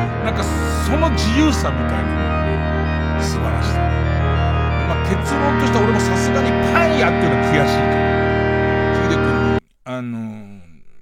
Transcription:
<<
  \new Staff \with { instrumentName = "Pipe organ" } { \time 3/4 \key ees \major \tempo 4 = 93 ees,16 bes,16 g16 ees'16 bes'16 ees''16 g'16 ees''16 g'16 ees''16 bes'16 g16 | ees,16 bes,16 g16 ees'16 bes'16 ees''16 g'16 ees''16 g'16 ees''16 bes'16 g16 | ees,16 bes,16 aes16 f'16 bes'16 d''16 aes'16 f''16 aes'16 d''16 bes'16 aes16 | <ees, bes, g bes ees' g'>2.~ |
<ees, bes, g bes ees' g'>2. | }
  \new Staff \with { instrumentName = "Pipe organ" } { \clef bass \time 3/4 \key ees \major ees,,2. | ees,,2. | ees,,2. | ees,,2.~ |
ees,,2. | }
>>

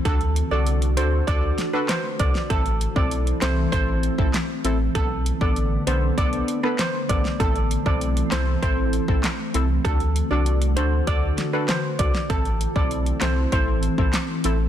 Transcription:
<<
  \new Staff \with { instrumentName = "Steel pan" } { \time 4/4 \key a \dorian \tempo 4 = 98 a'16 r8 d''16 r8 c''16 r16 d''16 r8 b'16 c''16 r16 d''16 r16 | a'16 r8 d''16 r8 c''16 r16 c''8. r4 r16 | a'16 r8 d''16 r8 c''16 r16 d''16 r8 b'16 c''16 r16 d''16 r16 | a'16 r8 d''16 r8 c''16 r16 c''8. r4 r16 |
a'16 r8 d''16 r8 c''16 r16 d''16 r8 b'16 c''16 r16 d''16 r16 | a'16 r8 d''16 r8 c''16 r16 c''8. r4 r16 | }
  \new Staff \with { instrumentName = "Synth stab" } { \time 4/4 \key a \dorian <d' fis' a'>16 r8 <d' fis' a'>8. <d' fis' a'>8 <d' fis' a'>8. <d' fis' a'>16 r8 <d' fis' a'>16 r16 | <c' e' a'>16 r8 <c' e' a'>8. <c' e' a'>8 <c' e' a'>8. <c' e' a'>16 r8 <c' e' a'>16 r16 | <b d' a'>16 r8 <b d' a'>8. <b d' a'>8 <b d' a'>8. <b d' a'>16 r8 <b d' a'>16 r16 | <c' e' a'>16 r8 <c' e' a'>8. <c' e' a'>8 <c' e' a'>8. <c' e' a'>16 r8 <c' e' a'>16 r16 |
<d' fis' a'>16 r8 <d' fis' a'>8. <d' fis' a'>8 <d' fis' a'>8. <d' fis' a'>16 r8 <d' fis' a'>16 r16 | <c' e' a'>16 r8 <c' e' a'>8. <c' e' a'>8 <c' e' a'>8. <c' e' a'>16 r8 <c' e' a'>16 r16 | }
  \new Staff \with { instrumentName = "Ambient pad" } { \time 4/4 \key a \dorian << { <d fis'>1 | <e c'>1 | <d b>1 | <e c'>1 |
<d fis'>1 | <e c'>1 | } \\ { a1~ | a1~ | a1~ | a1~ |
a1 | a1 | } >> }
  \new Staff \with { instrumentName = "Sub bass" } { \clef bass \time 4/4 \key a \dorian d,8. c,8. d,8 d,8 r4 c,16 r16 | a,,8. b,,8. c,8 a,,8. a,,16 r8 a,,8 | b,,8. a,,8. b,,8 b,,8 r4 a,,16 r16 | a,,8. b,,8. c,8 a,,8. a,,16 r8 c,8 |
d,8. c,8. d,8 d,8 r4 c,16 r16 | a,,8. b,,8. c,8 a,,8. a,,16 r8 a,,8 | }
  \new DrumStaff \with { instrumentName = "Drums" } \drummode { \time 4/4 <hh bd>16 hh16 hh8 hh16 hh16 hh8 <hh bd>8 <hh sn>8 <hc hh sn>8 <hh bd>16 sn16 | <hh bd>16 hh16 hh16 bd16 hh16 hh16 <hc hh sn>8 <hh bd>8 hh16 bd16 <hc hh sn>8 hh8 | <hh bd>8 hh16 bd16 hh8 hh8 <hh bd>16 hh16 hh16 ss16 <hc hh sn>8 <hh bd>16 sn16 | <hh bd>16 hh16 hh16 bd16 hh16 hh16 <hc hh sn>8 <hh bd>8 hh16 bd16 <hc hh sn>8 hh8 |
<hh bd>16 hh16 hh8 hh16 hh16 hh8 <hh bd>8 <hh sn>8 <hc hh sn>8 <hh bd>16 sn16 | <hh bd>16 hh16 hh16 bd16 hh16 hh16 <hc hh sn>8 <hh bd>8 hh16 bd16 <hc hh sn>8 hh8 | }
>>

